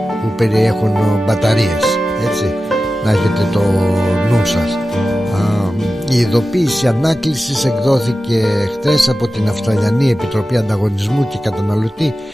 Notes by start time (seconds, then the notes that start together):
Already playing: D3 F#3 A3 D4 F#4
0.09 A3 D4 F#4 A4
0.54 F#3 A3 D4 F#4 A4
0.96 D4 F#4 A4
1.00 D4
1.41 D3 A3 D4 F#4 A4
1.83 F#3 F#4 A4 C5
1.88 D4
2.26 A3 D4 F#4 D5
2.30 A3 A4
2.71 D4 F#4 A4 C5
3.14 G2 D3 F3 D4 A#4
3.18 F3 A#3 D4 G4
3.60 F3 A#3 D4 G4
4.04 F3 A#3 D4 G4
4.48 F3 A#3 D4 G4
4.92 G2 D3 F3 A#3 D4 G4
5.35 F3 A#3 D4 G4
5.79 F3 A#3 D4 G4
6.23 F3 A#3 D4 G4
6.67 G2 D3 G3 A#3 D4 G4
7.11 G3 A#3 D4 G4
7.55 G2 D3 G3 A#3 D4 G4 A4
7.99 G3 A#3 D4 G4 A#4
8.43 G3 A#3 D4 G4 A#4
8.88 G3 A#3 D4 G4 C5
9.33 G2 D3 G3 A#3 D4 G4
9.76 G3 A#3 D4 G4 A#4
10.19 D3 A3 D4 F#4 A4
10.63 D4 F#4 A4
11.08 D3 A3 D4 F#4 A4
11.52 D4 F#4 A4
11.97 A3 D4 F#4 A4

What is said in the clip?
που περιέχουν μπαταρίες. Έτσι να έχετε το νου σας η ειδοποίηση ανάκλησης εκδόθηκε χθες από την Αυστραλιανή Επιτροπή Ανταγωνισμού και Καταναλωτή